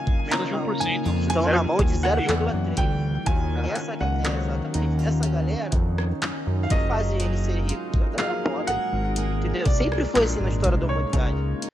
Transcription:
0.00 0.23 C#3 medium
0.00 2.26 C#3 medium
0.00 2.38 C#3 medium
0.00 0.24 A#3 medium
0.00 2.25 A#3 medium
0.00 0.24 D#4 medium
0.00 0.31 D#4 medium
0.00 2.24 D#4 medium
0.00 0.25 F4 medium
0.00 0.32 F4 medium
0.00 2.26 F4 loud
0.00 2.30 A#4 medium
0.00 0.25 C#5 medium
0.00 0.33 G#5 loud
0.07 0.17 F2 soft
0.07 kick medium
0.31 2.12 C#3 medium
0.31 1.29 A#3 medium
0.31 2.13 A#3 medium
0.31 0.79 D#4 medium
0.31 2.13 D#4 medium
0.31 0.80 F4 medium
0.31 2.14 F4 medium
0.31 2.14 C#5 medium
0.31 0.77 A#5 loud
0.31 clap loud
0.31 closed hi-hat medium
0.80 0.91 F2 soft
0.80 1.05 D#4 medium
0.80 1.28 G#5 loud
0.80 closed hi-hat medium
1.05 1.66 F2 medium
1.05 1.30 F4 medium
1.30 2.38 A#3 medium
1.30 2.38 D#4 medium
1.30 2.06 G#5 loud
1.30 closed hi-hat medium
1.79 2.20 D#2 medium
1.79 kick loud
1.79 closed hi-hat medium
2.03 2.79 F#5 loud
2.03 cross-stick medium
2.27 2.49 E2 loud
2.27 3.18 E3 medium
2.27 3.26 E3 medium
2.27 3.19 B3 medium
2.27 3.19 E4 medium
2.27 3.20 G4 medium
2.27 clap loud
2.27 closed hi-hat medium
2.31 3.20 D5 medium
2.53 2.73 F#2 medium
2.77 3.18 D2 medium
2.77 3.36 G3 medium
2.77 3.72 A4 medium
2.77 3.28 G5 loud
2.77 kick medium
2.77 closed hi-hat medium
3.26 3.67 D#2 loud
3.26 4.17 D#3 medium
3.26 6.81 D#3 medium
3.26 6.68 D#3 medium
3.26 4.17 A#3 medium
3.26 6.68 C#4 medium
3.26 10.11 D#4 medium
3.26 4.28 F4 medium
3.26 4.18 F4 medium
3.26 4.18 F#4 medium
3.26 4.19 C#5 medium
3.26 4.02 G#5 loud
3.26 kick loud
3.26 closed hi-hat medium
3.76 4.25 C#4 medium
3.76 closed hi-hat medium
4.01 4.61 C#2 medium
4.01 6.72 F#5 loud
4.24 6.06 D#3 medium
4.24 6.70 F#3 medium
4.24 6.06 A#3 medium
4.24 5.23 C#4 medium
4.24 6.07 D#4 medium
4.24 6.07 F#4 medium
4.24 4.33 C5 medium
4.24 clap loud
4.24 closed hi-hat medium
4.34 6.11 C#5 medium
4.74 5.55 D#2 loud
4.74 4.99 D#4 medium
4.74 closed hi-hat medium
4.99 5.23 F4 medium
5.23 6.21 C#4 medium
5.23 closed hi-hat medium
5.72 6.13 F2 medium
5.72 kick loud
5.72 closed hi-hat medium
5.98 cross-stick medium
6.22 6.32 F#2 medium
6.22 8.18 C#4 medium
6.22 clap loud
6.22 closed hi-hat medium
6.47 6.67 F#2 medium
6.63 6.70 F5 medium
6.70 7.72 F#1 loud
6.70 8.06 F#3 medium
6.70 7.20 F#3 medium
6.70 10.12 G#3 medium
6.70 8.07 C#4 medium
6.70 8.07 F4 medium
6.70 10.12 G#4 medium
6.70 8.08 G#4 medium
6.70 10.12 A#4 loud
6.70 8.08 A#4 medium
6.70 8.23 D#5 loud
6.70 kick loud
6.70 closed hi-hat medium
7.20 10.25 F#3 medium
7.20 8.19 G#4 medium
7.20 closed hi-hat medium
7.69 11.14 F4 medium
7.69 closed hi-hat medium
7.94 8.04 G#1 medium
7.94 kick medium
8.17 10.00 F3 medium
8.17 9.99 F#3 medium
8.17 9.99 A#3 medium
8.17 9.16 A#3 medium
8.17 10.60 G#4 medium
8.17 8.67 G#4 medium
8.17 10.01 G#4 medium
8.17 10.01 A#4 medium
8.17 8.64 F5 medium
8.17 clap loud
8.17 closed hi-hat medium
8.67 8.78 G#1 soft
8.67 9.17 G#4 medium
8.67 9.62 F#5 loud
8.67 closed hi-hat medium
8.92 9.53 G#1 medium
9.16 10.64 A#3 medium
9.16 11.14 G#4 medium
9.16 closed hi-hat medium
9.65 10.06 C2 medium
9.65 10.92 D5 medium
9.65 kick loud
9.65 closed hi-hat medium
9.92 cross-stick medium
10.14 10.35 A#1 loud
10.14 11.05 A#2 medium
10.14 11.13 A#2 medium
10.14 11.05 G#3 medium
10.14 11.69 A#3 medium
10.14 11.06 D4 medium
10.14 11.06 F#4 medium
10.14 11.07 A#4 medium
10.14 clap loud
10.14 closed hi-hat medium
10.40 10.66 G#1 medium
10.64 11.05 C2 medium
10.64 11.69 G#3 medium
10.64 11.58 A#4 medium
10.64 kick medium
10.64 closed hi-hat medium
10.89 11.69 C#5 medium
11.12 11.54 C#2 loud
11.12 11.69 C#3 medium
11.12 11.69 G#3 medium
11.12 11.69 C#4 medium
11.12 11.69 D#4 medium
11.12 11.69 F4 loud
11.12 11.69 F4 medium
11.12 11.69 A#4 medium
11.12 kick loud
11.12 closed hi-hat medium
11.62 11.69 D#4 medium
11.62 closed hi-hat medium

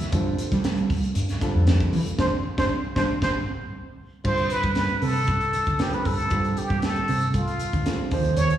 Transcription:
0.00 muted fretless electric bass stroke soft
0.00 snare soft
0.00 closed hi-hat soft
0.12 0.35 G2 loud
0.12 0.91 D3 medium
0.12 0.91 G3 medium
0.12 0.91 C4 medium
0.12 0.91 F4 medium
0.12 0.91 A4 medium
0.12 kick loud
0.12 closed hi-hat medium
0.38 muted fretless electric bass stroke soft
0.38 closed hi-hat medium
0.52 0.91 G3 medium
0.52 kick medium
0.52 snare soft
0.52 closed hi-hat soft
0.64 snare loud
0.64 closed hi-hat medium
0.78 closed hi-hat soft
0.90 1.01 D2 medium
0.90 kick medium
0.90 open hi-hat medium
1.03 closed hi-hat soft
1.15 1.38 G2 medium
1.15 closed hi-hat medium
1.29 snare soft
1.29 closed hi-hat soft
1.41 2.00 D3 medium
1.41 2.00 G3 medium
1.41 2.00 C4 medium
1.41 2.01 F4 medium
1.41 2.01 A4 medium
1.41 kick medium
1.41 snare soft
1.41 closed hi-hat medium
1.55 1.87 F2 medium
1.67 snare loud
1.67 closed hi-hat medium
1.80 kick medium
1.80 closed hi-hat soft
1.93 2.04 E3 medium
1.93 open hi-hat medium
2.06 muted fretless electric bass stroke soft
2.06 closed hi-hat soft
2.18 2.29 G1 medium
2.18 2.27 G3 medium
2.18 2.27 C4 medium
2.18 2.27 D4 medium
2.18 2.26 C5 medium
2.18 kick medium
2.18 snare medium
2.57 2.67 G1 loud
2.57 2.66 G3 medium
2.57 2.66 C4 medium
2.57 2.66 D4 medium
2.57 2.64 C5 medium
2.57 kick medium
2.57 snare medium
2.96 3.06 G1 medium
2.96 3.05 G3 medium
2.96 3.05 C4 medium
2.96 3.05 D4 loud
2.96 3.02 C5 medium
2.96 kick medium
2.96 snare medium
3.22 3.32 G1 medium
3.22 3.31 G3 medium
3.22 3.31 C4 medium
3.22 3.31 D4 medium
3.22 3.29 C5 medium
3.22 kick medium
3.22 snare medium
4.24 4.47 G2 medium
4.24 5.03 D3 medium
4.24 5.03 G3 medium
4.24 5.03 C4 medium
4.24 5.04 F4 medium
4.24 5.04 A4 medium
4.24 4.49 C5 medium
4.24 kick loud
4.24 crash medium
4.38 closed hi-hat soft
4.50 4.75 B4 medium
4.50 closed hi-hat medium
4.63 4.86 G2 medium
4.63 kick medium
4.63 closed hi-hat soft
4.75 5.01 B4 medium
4.75 snare loud
4.75 closed hi-hat medium
4.89 closed hi-hat soft
5.02 5.13 C3 medium
5.02 5.82 A4 medium
5.02 open hi-hat medium
5.15 muted fretless electric bass stroke soft
5.27 5.39 G2 medium
5.27 kick medium
5.27 closed hi-hat medium
5.41 closed hi-hat soft
5.53 muted fretless electric bass stroke soft
5.53 closed hi-hat medium
5.66 5.78 D2 medium
5.66 kick medium
5.66 closed hi-hat soft
5.79 6.19 D3 medium
5.79 6.19 G3 medium
5.79 6.19 C4 medium
5.79 6.20 F4 medium
5.79 5.95 G4 medium
5.79 6.19 B4 medium
5.79 snare loud
5.79 closed hi-hat medium
5.93 6.08 B4 medium
5.93 muted fretless electric bass stroke soft
5.93 closed hi-hat soft
6.05 6.28 G2 medium
6.05 6.51 A4 medium
6.05 kick medium
6.05 open hi-hat medium
6.19 closed hi-hat soft
6.30 6.53 G2 loud
6.30 7.09 D3 medium
6.30 7.10 G3 medium
6.30 7.10 C4 medium
6.30 7.10 F4 medium
6.30 7.10 G4 medium
6.30 kick loud
6.30 closed hi-hat medium
6.44 closed hi-hat soft
6.51 6.59 A4 medium
6.57 6.85 G4 medium
6.57 closed hi-hat medium
6.70 6.92 G2 medium
6.70 kick medium
6.82 7.35 A4 medium
6.82 snare loud
6.82 closed hi-hat medium
6.96 closed hi-hat soft
7.08 7.20 C3 medium
7.08 open hi-hat medium
7.21 muted fretless electric bass stroke soft
7.21 closed hi-hat soft
7.34 7.46 G2 medium
7.34 8.08 F4 medium
7.34 kick medium
7.34 closed hi-hat medium
7.48 closed hi-hat soft
7.59 muted fretless electric bass stroke soft
7.59 closed hi-hat medium
7.73 7.84 D2 medium
7.73 kick medium
7.73 closed hi-hat soft
7.85 8.11 D3 medium
7.85 8.12 G3 medium
7.85 8.12 C4 medium
7.85 8.12 F4 medium
7.85 8.12 A4 medium
7.85 snare medium
7.85 closed hi-hat medium
7.99 muted fretless electric bass stroke soft
8.11 8.34 D#2 medium
8.11 8.59 F3 medium
8.11 8.59 A#3 medium
8.11 8.59 D#4 medium
8.11 8.59 G#4 medium
8.11 8.59 C5 loud
8.11 kick medium
8.11 open hi-hat medium
8.25 closed hi-hat soft
8.37 8.59 D#2 medium
8.37 8.59 C#5 loud
8.37 closed hi-hat medium
8.50 closed hi-hat soft

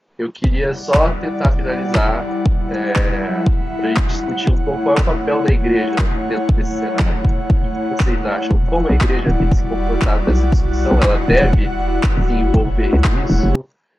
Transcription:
0.44 4.18 G3 medium
0.44 8.47 E4 medium
0.44 2.44 D5 medium
0.44 10.48 F#5 medium
0.44 kick loud
0.94 kick loud
0.94 clap loud
1.45 kick loud
1.95 kick loud
1.95 clap loud
2.46 4.20 E5 medium
2.46 kick loud
2.96 kick loud
2.96 clap loud
3.46 kick loud
3.97 kick loud
3.97 clap loud
4.22 8.47 A3 medium
4.22 8.47 C#5 medium
4.47 kick loud
4.98 kick loud
4.98 clap loud
5.48 kick loud
5.99 kick loud
5.99 clap loud
6.49 kick loud
6.99 kick loud
6.99 clap loud
7.25 kick medium
7.50 kick loud
8.00 kick loud
8.00 clap loud
8.51 8.83 E1 loud
8.51 12.25 G3 medium
8.51 13.55 E4 medium
8.51 13.55 F#4 medium
8.51 12.25 D5 medium
8.51 13.55 F#5 medium
8.51 kick loud
8.89 8.98 B1 loud
9.01 kick loud
9.01 clap loud
9.26 9.36 D1 medium
9.40 9.97 E1 medium
9.52 kick loud
10.02 10.20 E1 medium
10.02 kick loud
10.02 clap loud
10.27 10.85 B1 loud
10.52 12.27 F#5 medium
10.52 kick loud
10.91 10.99 B1 loud
11.03 kick loud
11.03 clap loud
11.28 11.38 D1 medium
11.42 11.98 E1 medium
11.53 kick loud
12.04 kick loud
12.04 clap loud
12.17 12.44 D1 medium
12.29 13.55 A3 medium
12.29 13.55 C#5 medium
12.29 13.55 F#5 medium
12.42 12.51 F#1 loud
12.54 12.87 F#1 loud
12.54 kick loud
12.93 13.01 C#2 loud
13.04 kick loud
13.04 clap loud
13.30 13.39 E1 medium
13.43 13.55 F#1 medium

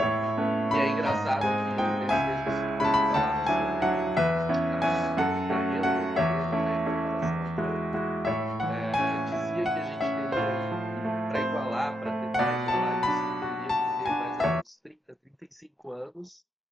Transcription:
0.00 1.05 A2 medium
0.00 1.03 E4 soft
0.00 0.73 C#5 medium
0.37 0.71 A3 soft
0.37 0.71 B3 soft
0.37 0.72 C#4 soft
0.71 1.01 A3 soft
0.71 1.01 B3 soft
0.71 1.01 C#4 soft
0.71 1.08 B5 medium
1.06 2.10 G#2 medium
1.06 2.08 D#5 medium
1.06 1.43 A#5 medium
1.41 1.76 G#3 soft
1.41 1.77 C4 soft
1.41 1.77 D#4 soft
1.41 1.78 G#5 medium
1.77 2.05 G#3 soft
1.77 2.06 C4 soft
1.77 2.06 D#4 soft
1.77 2.13 G5 medium
2.09 3.11 C#2 medium
2.09 3.10 E5 medium
2.09 2.81 G#5 medium
2.46 2.79 G#3 soft
2.46 2.80 C#4 soft
2.46 2.80 E4 soft
2.80 3.08 G#3 soft
2.80 3.08 C#4 soft
2.80 3.08 E4 soft
2.80 2.87 B5 medium
2.85 2.93 A5 medium
2.94 3.15 B5 medium
3.14 4.12 D2 medium
3.14 3.80 F#5 medium
3.14 3.49 A5 medium
3.47 3.80 F#3 soft
3.47 3.81 D4 soft
3.47 3.81 E4 soft
3.47 3.82 G#5 medium
3.82 4.08 F#3 soft
3.82 4.09 D4 soft
3.82 4.09 E4 soft
3.82 4.16 F#5 medium
4.17 5.14 E2 medium
4.17 5.13 B4 medium
4.17 4.79 E5 medium
4.49 4.82 B3 soft
4.49 4.82 C#4 soft
4.49 4.82 E4 soft
4.82 5.10 B3 soft
4.82 5.10 C#4 soft
4.82 5.10 E4 soft
4.82 5.17 G#5 medium
5.17 6.16 F#2 medium
5.17 6.15 A4 medium
5.17 5.82 F#5 medium
5.49 5.83 A3 soft
5.49 5.83 C#4 soft
5.49 5.84 F#4 soft
5.83 6.12 A3 soft
5.83 6.11 C#4 soft
5.83 6.12 F#4 medium
5.83 6.19 F#5 medium
6.16 7.20 E2 medium
6.16 7.89 C#5 medium
6.16 7.89 E5 medium
6.52 6.85 A3 soft
6.52 6.85 C#4 soft
6.52 6.85 E4 soft
6.86 7.15 A3 soft
6.86 7.15 C#4 soft
6.86 7.16 E4 soft
7.22 8.25 E2 medium
7.58 7.92 G#3 soft
7.58 7.92 E4 soft
7.58 7.93 F#4 soft
7.94 8.22 G#3 soft
7.94 8.22 E4 soft
7.94 8.22 F#4 soft
8.25 10.33 A2 medium
8.25 9.28 C#5 soft
8.25 8.62 E5 medium
8.60 9.99 E3 soft
8.60 8.97 F#5 medium
8.94 9.68 G#5 medium
8.99 10.00 C#4 soft
9.32 10.34 E4 soft
9.66 10.03 F#5 medium
10.01 10.36 C#4 soft
10.01 10.34 E5 medium
10.32 11.34 F4 soft
10.32 11.32 C5 medium
10.37 12.35 A2 medium
10.72 12.01 F3 soft
11.05 12.04 A3 soft
11.35 12.36 C4 soft
11.35 12.08 C5 medium
12.05 12.38 A3 soft
12.34 12.72 F#5 medium
12.39 14.40 B2 medium
12.39 13.37 D5 medium
12.68 13.06 A5 medium
12.74 14.06 F#3 soft
13.03 13.76 B5 medium
13.08 14.08 D4 soft
13.42 14.41 F#4 soft
13.69 14.08 A5 medium
14.06 14.43 G#5 medium
14.10 14.43 D4 soft
14.40 14.62 C#5 medium
14.40 14.62 E5 medium
14.44 14.62 E2 medium

